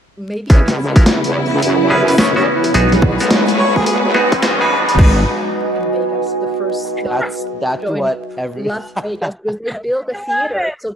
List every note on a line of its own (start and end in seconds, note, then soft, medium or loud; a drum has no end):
0.49 0.65 C#2 medium
0.49 2.72 C#3 medium
0.49 0.68 B3 loud
0.49 2.72 B3 medium
0.49 0.68 C#4 medium
0.49 2.74 E4 medium
0.49 0.68 E4 medium
0.49 2.72 E4 medium
0.49 0.68 G#4 loud
0.49 kick loud
0.49 closed hi-hat medium
0.49 riser medium
0.68 1.04 C#2 medium
0.68 snare soft
0.68 closed hi-hat soft
0.73 4.98 B4 medium
0.96 1.07 B3 medium
0.96 1.07 C#4 medium
0.96 1.07 E4 medium
0.96 1.07 A#4 medium
0.96 kick loud
0.96 closed hi-hat medium
1.00 3.65 C#5 medium
1.06 1.49 E2 loud
1.06 snare loud
1.06 closed hi-hat medium
1.24 closed hi-hat soft
1.52 1.61 C#2 medium
1.52 4.98 G#5 medium
1.62 2.45 F#2 loud
1.62 closed hi-hat medium
1.90 2.15 B3 medium
1.90 2.15 C#4 medium
1.90 2.15 E4 medium
1.90 2.15 G#4 medium
1.90 2.01 B4 medium
2.08 2.14 B4 medium
2.08 closed hi-hat soft
2.18 2.32 B3 medium
2.18 2.32 C#4 medium
2.18 2.32 E4 medium
2.18 2.32 G#4 medium
2.18 2.30 C#5 medium
2.18 snare loud
2.18 closed hi-hat medium
2.36 2.72 B3 medium
2.36 2.72 C#4 medium
2.36 2.72 E4 medium
2.36 2.72 F#4 medium
2.36 2.43 C#5 medium
2.64 closed hi-hat medium
2.74 3.17 B1 loud
2.74 4.96 G#3 medium
2.74 2.93 B3 loud
2.74 2.93 D#4 medium
2.74 4.98 F#4 medium
2.74 2.93 F#4 medium
2.74 4.96 F#4 medium
2.74 2.93 G#4 loud
2.74 4.96 B4 medium
2.74 closed hi-hat medium
2.92 snare medium
2.92 closed hi-hat soft
3.02 kick loud
3.20 3.29 B1 medium
3.20 3.31 B3 medium
3.20 3.31 D#4 medium
3.20 3.31 F#4 medium
3.20 3.31 A#4 medium
3.20 closed hi-hat medium
3.30 3.73 B1 loud
3.30 snare loud
3.30 closed hi-hat medium
3.48 closed hi-hat soft
3.59 3.73 C#5 medium
3.76 4.01 G#1 medium
3.76 3.83 G#4 medium
3.76 4.98 D#5 medium
3.76 kick medium
3.86 3.98 G#4 medium
3.86 closed hi-hat medium
4.04 4.13 G#1 loud
4.14 4.39 B3 medium
4.14 4.39 D#4 medium
4.14 4.39 F#4 medium
4.14 4.39 G#4 loud
4.14 snare medium
4.32 kick loud
4.32 closed hi-hat soft
4.43 4.97 G#1 loud
4.43 4.56 B3 medium
4.43 4.56 D#4 medium
4.43 4.56 F#4 medium
4.43 4.56 G#4 medium
4.43 snare loud
4.43 closed hi-hat medium
4.60 4.96 B3 medium
4.60 4.96 D#4 medium
4.60 4.96 F#4 medium
4.60 4.96 G#4 medium
4.60 4.79 B4 medium
4.88 4.95 B4 medium
4.88 closed hi-hat medium
4.98 5.25 G#1 loud
4.98 5.25 G#3 medium
4.98 5.21 B3 medium
4.98 5.21 D#4 medium
4.98 7.19 F#4 medium
4.98 5.25 F#4 medium
4.98 5.21 F#4 medium
4.98 5.21 G#4 loud
4.98 5.10 B4 medium
4.98 5.25 B4 medium
4.98 kick loud
4.98 crash medium
5.09 7.19 B4 medium
5.19 7.19 D#5 medium
5.25 7.19 G#5 medium